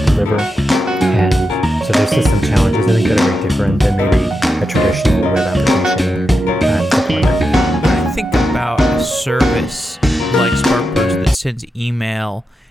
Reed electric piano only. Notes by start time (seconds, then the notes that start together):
1.00 F#3 C#4 F#4 G#5
1.18 F#5
1.32 F#5
1.50 G#5
1.63 A#5
1.81 C#5
1.94 D#5
2.12 C#5
2.26 A#4
2.56 A#4
2.74 F#4
2.86 F#3 C#4 F4
3.81 F#5
3.99 D#5
4.31 F#5
4.76 D#5
5.06 F#3 C#4 F4 C#5
5.26 D#5
5.57 C#5
6.29 F#3 C#4 F4 A#4
6.49 C#5
6.63 D#5
6.80 C#5
7.25 D#5
7.43 G#5
7.54 F3 F#3 C#4 F#5
7.74 G#5
7.88 F#5
8.06 G#5
8.19 F#5
8.50 A#5
8.67 F#5
8.80 D#5
9.11 C#5
9.29 A#4
9.42 A#4
10.03 D#3
10.21 C#4 F4
10.34 F#3 C#4 F4
10.65 C#4 F4
10.83 D#3
10.96 C#4 F4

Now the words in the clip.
deliver. And so there's some challenges I think that are very different than maybe a traditional web application um, deployment. When I think about a service like SparkPost that sends email,